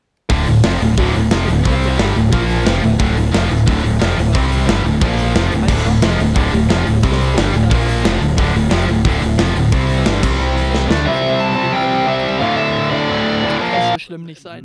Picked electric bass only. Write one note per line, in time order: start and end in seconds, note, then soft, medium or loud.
0.30 0.45 D1 medium
0.48 0.63 D1 medium
0.64 0.80 F1 medium
0.80 0.96 D1 medium
0.98 1.13 D1 loud
1.15 1.30 D1 medium
1.32 1.48 F1 medium
1.48 1.64 D1 medium
1.65 1.97 C2 loud
1.99 2.14 G1 medium
2.16 2.32 D1 medium
2.32 2.64 A#1 medium
2.67 2.82 F1 medium
2.83 2.99 D1 medium
3.00 3.15 D1 loud
3.18 3.33 D1 medium
3.35 3.50 F1 medium
3.51 3.66 D1 medium
3.68 3.83 D1 medium
3.84 4.00 D1 medium
4.01 4.17 F1 medium
4.18 4.33 D1 medium
4.35 4.66 C2 loud
4.68 4.84 G1 medium
4.84 5.00 D1 medium
5.02 5.33 A#1 medium
5.35 5.51 F1 medium
5.52 5.68 D1 medium
5.69 5.84 D1 medium
5.85 6.01 D1 medium
6.01 6.18 F1 medium
6.19 6.35 D1 medium
6.36 6.52 D1 medium
6.53 6.69 D1 medium
6.70 6.86 F1 medium
6.87 7.02 D1 medium
7.04 7.35 C2 loud
7.38 7.53 G1 medium
7.54 7.70 D1 medium
7.72 8.03 A#1 medium
8.05 8.20 F1 medium
8.21 8.37 D1 medium
8.38 8.54 D1 loud
8.55 8.71 D1 medium
8.72 8.87 F1 medium
8.89 9.04 D1 medium
9.05 9.21 D1 loud
9.22 9.38 D1 medium
9.38 9.54 F1 medium
9.55 9.71 D1 medium
9.72 10.04 C2 loud
10.07 10.22 G1 medium
10.23 10.86 C2 loud
10.90 11.06 D2 loud